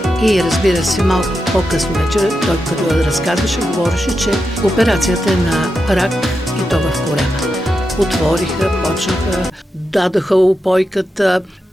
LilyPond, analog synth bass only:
\new Staff \with { instrumentName = "Analog synth bass" } { \clef bass \time 4/4 \key e \lydian \tempo 4 = 126 e,8 e,,8 e,8 e,,8 e,8 e,,8 e,8 e,,8 | cis,8 cis8 cis,8 cis8 cis,8 cis8 cis,8 cis8 | fis,8 fis,,8 fis,8 fis,,8 fis,8 fis,,8 fis,8 fis,,8 | b,,8 b,8 b,,8 b,8 b,,8 b,8 b,,8 b,8 |
e,8 e,,8 e,8 e,,8 e,8 e,,8 e,8 e,,8 | }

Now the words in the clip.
И разбира се, малко по-късно вечер, той като разказваше, говореше, че операцията е на рак и то в корема. Отвориха, почнаха, дадаха опойката,